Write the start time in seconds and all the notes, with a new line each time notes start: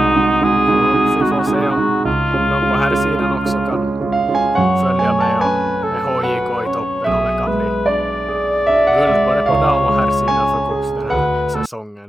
Already playing: C2 G#3 D#4 F#4
0.16 G#3 D#4 F#4
0.42 G#3 D#4 F#4 G#4
0.68 G#3 D#4 F#4
0.93 G#3 D#4 F#4
1.20 G#3 D#4 F#4
1.31 G#4
1.39 F#4
1.47 G#3 D#4 F#4 G#4
1.54 F#4
1.62 G#4
1.70 F#4
1.76 G#3 D#4 F#4
2.05 C#2 F4
2.34 G#3 C#4 F4
2.62 G#3 C#4 F4
2.90 G#3 C#4 F4
3.19 G#3 C#4 F4
3.46 G#3 C#4 F4
3.71 G#3 C#4 F4
4.00 G#3 C#4 F4
4.12 F5
4.29 G#3 C#4 F4
4.35 G#5
4.55 F#2 C#5 F#5
4.99 A3 G#5
5.20 A5
5.40 C#4 B4 G#5
5.83 A4
6.23 F#4 B4 F#5
6.66 C#4 C#5
7.04 B1 G#4 E5
7.47 G#3 B4
7.86 D4 D5
8.29 G#4
8.67 D4 E5
8.87 F#5
9.07 G#3 E5
9.46 C#2 C#5 F5
9.89 G#3
10.28 C#4 G#5
10.71 G#4
11.09 D2 B4 F#5
11.54 A3 A4